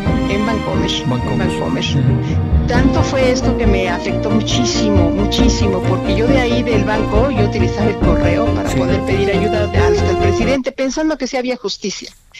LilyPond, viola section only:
\new Staff \with { instrumentName = "Viola section" } { \time 12/8 \key ees \mixolydian \tempo 4. = 91 << { ees'1~ ees'4. r8 | \key bes \mixolydian d''8 d''8 d''8 d''8 d''8 d''8 d''8 d''8 d''8 d''8 d''8 d''8 | d''8 d''8 d''8 d''8 d''8 d''8 d''8 d''8 d''8 d''8 d''8 d''8 | c''8 c''8 c''8 c''8 c''8 c''8 c''8 c''8 c''8 c''8 c''8 c''8 | } \\ { g8 ees8 ees8 g8 r8 ees8 g8 ees8 r8 g8 ees8 ees8 | bes'8 bes'8 bes'8 bes'8 bes'8 bes'8 bes'8 bes'8 bes'8 bes'8 bes'8 bes'8 | bes'8 bes'8 bes'8 bes'8 bes'8 bes'8 bes'8 bes'8 bes'8 bes'8 bes'8 bes'8 | aes'8 aes'8 aes'8 aes'8 aes'8 aes'8 aes'8 aes'8 aes'8 aes'8 aes'8 aes'8 | } >> }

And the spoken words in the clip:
En Bancomer. En Bancomer. Tanto fue esto que me afectó muchísimo, muchísimo, porque yo de ahí del banco, yo utilizaba el correo para poder pedir ayuda hasta el presidente, pensando que sí había justicia.